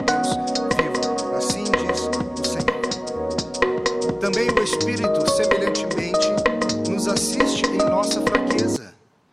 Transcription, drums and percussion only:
0.00 kick
0.08 cross-stick, open hi-hat
0.24 shaker
0.32 kick
0.47 shaker
0.55 open hi-hat
0.71 kick, cross-stick, shaker
0.79 cross-stick
0.95 cross-stick, shaker
1.03 open hi-hat
1.18 shaker
1.42 shaker
1.50 kick, open hi-hat
1.66 shaker
1.74 cross-stick
1.89 cross-stick
1.97 open hi-hat
2.13 cross-stick, shaker
2.20 kick
2.36 shaker
2.44 open hi-hat
2.60 kick, shaker
2.68 cross-stick
2.84 cross-stick, shaker
2.91 kick, open hi-hat
3.07 shaker
3.31 shaker
3.38 kick, open hi-hat
3.54 shaker
3.62 cross-stick
3.78 kick
3.86 cross-stick, open hi-hat
4.02 shaker
4.09 kick
4.26 shaker
4.33 open hi-hat
4.48 kick, cross-stick, shaker
4.57 cross-stick
4.73 cross-stick, shaker
4.81 open hi-hat
4.96 shaker
5.20 shaker
5.27 kick, open hi-hat
5.44 shaker
5.51 cross-stick
5.67 cross-stick
5.75 open hi-hat
5.91 cross-stick, shaker
5.98 kick
6.14 shaker
6.22 open hi-hat
6.37 kick, shaker
6.46 cross-stick
6.62 cross-stick, shaker
6.69 kick, open hi-hat
6.85 shaker
7.09 shaker
7.16 kick, open hi-hat
7.32 shaker
7.40 cross-stick
7.56 kick
7.64 cross-stick, open hi-hat
7.80 shaker
7.87 kick
8.03 shaker
8.11 open hi-hat
8.27 kick, cross-stick, shaker
8.35 cross-stick
8.50 cross-stick, shaker
8.58 open hi-hat

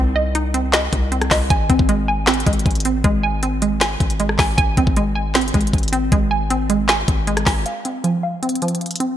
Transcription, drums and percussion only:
0.35 closed hi-hat
0.54 closed hi-hat
0.73 snare, clap, closed hi-hat
0.93 kick, closed hi-hat
1.12 closed hi-hat
1.22 cross-stick, closed hi-hat
1.31 kick, snare, clap, open hi-hat
1.50 kick, closed hi-hat
1.70 kick, closed hi-hat
1.79 kick
1.89 closed hi-hat
2.27 snare, clap, closed hi-hat
2.34 closed hi-hat
2.40 closed hi-hat
2.47 kick, closed hi-hat
2.53 closed hi-hat
2.59 closed hi-hat
2.66 kick, closed hi-hat
2.71 closed hi-hat
2.75 closed hi-hat
2.80 closed hi-hat
2.85 closed hi-hat
3.04 kick, closed hi-hat
3.43 closed hi-hat
3.62 closed hi-hat
3.81 snare, clap, closed hi-hat
4.00 kick, closed hi-hat
4.10 closed hi-hat
4.20 closed hi-hat
4.29 cross-stick
4.38 kick, snare, clap, open hi-hat
4.58 kick, closed hi-hat
4.77 kick, closed hi-hat
4.87 kick
4.97 closed hi-hat
5.35 snare, clap, closed hi-hat
5.41 closed hi-hat
5.48 closed hi-hat
5.54 kick, closed hi-hat
5.61 closed hi-hat
5.67 closed hi-hat
5.73 kick, closed hi-hat
5.78 closed hi-hat
5.83 closed hi-hat
5.88 closed hi-hat
5.93 closed hi-hat
6.12 kick, closed hi-hat
6.50 closed hi-hat
6.70 closed hi-hat
6.89 snare, clap, closed hi-hat
7.08 kick, closed hi-hat
7.27 closed hi-hat
7.37 cross-stick, closed hi-hat
7.46 kick, snare, clap, open hi-hat
7.66 closed hi-hat
7.85 closed hi-hat
8.04 closed hi-hat
8.43 closed hi-hat
8.49 closed hi-hat
8.55 closed hi-hat
8.62 closed hi-hat
8.68 closed hi-hat
8.75 closed hi-hat
8.81 closed hi-hat
8.86 closed hi-hat
8.91 closed hi-hat
8.96 closed hi-hat
9.00 closed hi-hat

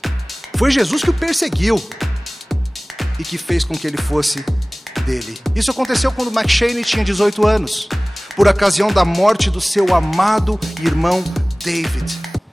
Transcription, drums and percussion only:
0.05 kick, clap, closed hi-hat
0.19 closed hi-hat
0.30 open hi-hat
0.44 finger snap
0.54 kick, closed hi-hat
0.69 closed hi-hat
0.79 open hi-hat
0.93 finger snap, closed hi-hat
1.03 kick, clap, closed hi-hat
1.18 closed hi-hat
1.28 open hi-hat
1.42 closed hi-hat
1.52 kick, closed hi-hat
1.67 closed hi-hat
1.77 open hi-hat
1.92 finger snap, closed hi-hat
2.02 kick, clap, closed hi-hat
2.16 closed hi-hat
2.26 open hi-hat
2.41 closed hi-hat
2.51 kick, closed hi-hat
2.65 closed hi-hat
2.76 open hi-hat
2.90 finger snap, closed hi-hat
3.00 kick, clap, closed hi-hat
3.15 closed hi-hat
3.25 open hi-hat
3.39 closed hi-hat
3.49 kick, closed hi-hat
3.64 closed hi-hat
3.74 open hi-hat
3.88 closed hi-hat
3.98 kick, clap, closed hi-hat
4.13 closed hi-hat
4.23 open hi-hat
4.37 finger snap, closed hi-hat
4.48 kick, closed hi-hat
4.62 closed hi-hat
4.72 open hi-hat
4.87 finger snap, closed hi-hat
4.97 kick, clap, closed hi-hat
5.11 closed hi-hat
5.21 open hi-hat
5.36 closed hi-hat
5.46 kick, closed hi-hat
5.60 closed hi-hat
5.70 open hi-hat
5.85 finger snap, closed hi-hat
5.95 kick, clap, closed hi-hat
6.09 closed hi-hat
6.20 open hi-hat
6.34 closed hi-hat
6.44 kick, closed hi-hat
6.59 closed hi-hat
6.69 open hi-hat
6.83 finger snap, closed hi-hat
6.93 kick, clap, closed hi-hat
7.08 closed hi-hat
7.18 open hi-hat
7.32 closed hi-hat
7.43 kick, closed hi-hat
7.57 closed hi-hat
7.67 open hi-hat
7.82 closed hi-hat
7.92 kick, clap, closed hi-hat
8.06 closed hi-hat
8.16 open hi-hat
8.31 finger snap, closed hi-hat
8.41 kick, closed hi-hat
8.55 closed hi-hat
8.66 open hi-hat
8.80 finger snap, closed hi-hat
8.90 kick, clap, closed hi-hat
9.05 closed hi-hat
9.15 open hi-hat
9.29 closed hi-hat
9.39 kick, closed hi-hat
9.54 closed hi-hat
9.64 open hi-hat
9.79 finger snap, closed hi-hat
9.89 kick, clap, closed hi-hat
10.03 closed hi-hat
10.13 finger snap, open hi-hat
10.28 closed hi-hat
10.38 kick, closed hi-hat, tambourine
10.52 closed hi-hat
10.62 open hi-hat, tambourine, high conga
10.77 finger snap, closed hi-hat, tambourine
10.87 kick, clap, closed hi-hat
11.01 closed hi-hat
11.11 open hi-hat, tambourine
11.25 closed hi-hat, tambourine, high conga
11.36 kick, closed hi-hat, tambourine
11.51 closed hi-hat
11.61 open hi-hat, tambourine
11.75 closed hi-hat, tambourine
11.85 kick, clap, closed hi-hat, tambourine
12.00 closed hi-hat, high conga
12.10 open hi-hat, tambourine
12.24 finger snap, closed hi-hat, tambourine
12.34 kick, closed hi-hat, tambourine

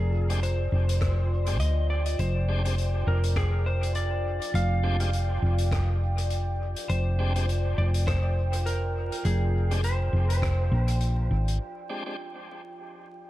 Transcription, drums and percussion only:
0.30 closed hi-hat
0.43 closed hi-hat
0.89 closed hi-hat
1.01 kick, cross-stick, closed hi-hat
1.47 closed hi-hat
1.60 closed hi-hat
2.06 closed hi-hat
2.19 closed hi-hat
2.65 closed hi-hat
2.78 closed hi-hat
3.24 closed hi-hat
3.36 kick, cross-stick, closed hi-hat
3.83 closed hi-hat
3.95 closed hi-hat
4.42 closed hi-hat
4.55 closed hi-hat
5.00 closed hi-hat
5.13 closed hi-hat
5.58 closed hi-hat
5.71 kick, cross-stick, closed hi-hat
6.18 closed hi-hat
6.30 closed hi-hat
6.76 closed hi-hat
6.89 closed hi-hat
7.36 closed hi-hat
7.49 closed hi-hat
7.94 closed hi-hat
8.07 kick, cross-stick, closed hi-hat
8.53 closed hi-hat
8.66 closed hi-hat
9.12 closed hi-hat
9.25 closed hi-hat
9.71 closed hi-hat
9.84 closed hi-hat
10.30 closed hi-hat
10.42 kick, cross-stick, closed hi-hat
10.88 closed hi-hat
11.00 closed hi-hat
11.48 closed hi-hat

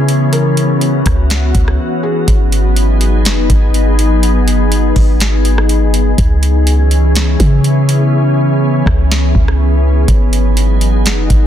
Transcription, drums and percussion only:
0.09 closed hi-hat
0.33 closed hi-hat
0.57 closed hi-hat
0.81 closed hi-hat
1.06 kick, cross-stick, closed hi-hat
1.30 snare, closed hi-hat
1.55 kick, closed hi-hat
1.68 cross-stick
2.28 kick, closed hi-hat
2.52 closed hi-hat
2.76 closed hi-hat
3.01 closed hi-hat
3.25 snare, closed hi-hat
3.50 kick, closed hi-hat
3.74 closed hi-hat
3.99 closed hi-hat
4.23 closed hi-hat
4.48 closed hi-hat
4.72 closed hi-hat
4.96 kick, open hi-hat
5.20 snare, closed hi-hat
5.45 closed hi-hat
5.58 cross-stick
5.69 closed hi-hat
5.94 closed hi-hat
6.18 kick, closed hi-hat
6.43 closed hi-hat
6.67 closed hi-hat
6.91 closed hi-hat
7.15 snare, closed hi-hat
7.40 kick, closed hi-hat
7.64 closed hi-hat
7.89 closed hi-hat
8.86 kick, cross-stick
9.12 snare
9.35 kick
9.48 cross-stick
10.08 kick, closed hi-hat
10.33 closed hi-hat
10.57 closed hi-hat
10.81 closed hi-hat
11.06 snare, closed hi-hat
11.30 kick, closed hi-hat

